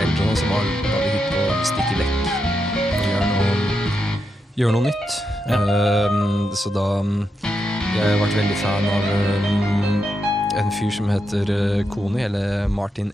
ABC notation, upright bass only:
X:1
M:4/4
L:1/8
Q:"Swing" 1/4=118
K:Ab
V:1 name="Upright bass" clef=bass
E,, E,, B,, B,, D, D, B,, B,, | D,, D,, F,, F,, A,, A,, B,, B,, | A,,, z6 z | z6 =A,,, _G,, |
A,,,8- | A,,,8 |]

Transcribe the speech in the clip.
eldre, sånn, så var, var vi hypp på å stikke vekk og gjøre noe, gjøre noe nytt. Ja. Uh, så da Jeg har vært veldig fan av um, en fyr som heter eh, Koni, eller Martin